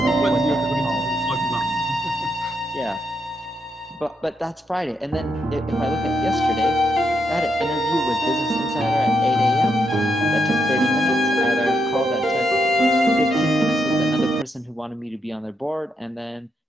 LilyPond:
<<
  \new Staff \with { instrumentName = "Violin" } { \time 4/4 \key bes \major \tempo 4 = 50 bes''2. r4 | \key ees \major r8 g''4 f''8 bes''4 g''4 | aes''4. g''8 f''4 ees''4 | }
  \new Staff \with { instrumentName = "Grand piano" } { \time 4/4 \key bes \major <bes,, c' d' f' d''>1 | \key ees \major ees,16 bes,16 bes16 ees'16 f'16 bes'16 f'16 ees''16 bes'16 f'16 ees'16 bes16 bes,16 bes16 bes,16 bes16 | aes,16 ees16 bes16 c'16 g'16 bes'16 g'16 c''16 bes'16 g'16 c'16 bes16 ees16 bes16 ees16 bes16 | }
>>